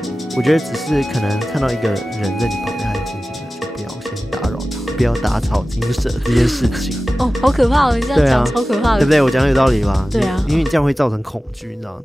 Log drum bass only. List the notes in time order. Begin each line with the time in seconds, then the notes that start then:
4.44 G#1
5.27 F#1
5.54 G#1
5.98 F#1
6.37 G#1
6.64 G#1
7.08 F#1
7.47 G#1
7.74 G#1
7.90 G#1
8.18 G#1
8.84 F#1
9.67 F#1
9.94 G#1
10.38 F#1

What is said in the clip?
我觉得只是可能看到一个人在你旁边安安静静的，就不要先打扰他，不要打草惊蛇这件事情。哦，好可怕哦！你这样讲、啊、超可怕的，对不对？我讲的有道理吧？对啊，因为你这样会造成恐惧，你知道吗？